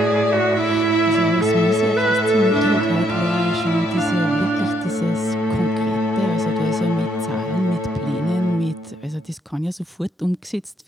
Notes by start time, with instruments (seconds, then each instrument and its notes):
Already playing: cello A2, viola G#4, violin D5
0.07 violin D5
0.32 viola F#4, violin E5
0.59 viola E4, violin D5 E5
0.87 violin E5
1.14 violin D5
1.41 cello A2, viola A4, violin E5
1.69 violin C#5
1.97 viola B4, violin E5
2.24 viola A4, violin C#5
2.52 viola D4, violin E5
2.80 viola E4, violin C#5
3.08 viola F4, violin D5
3.37 violin F5
3.66 viola E4, violin D5
3.90 viola E4
3.97 viola D4, violin F5
4.28 violin D5
4.59 violin F5
4.90 cello A2, viola A3, violin A4 C#5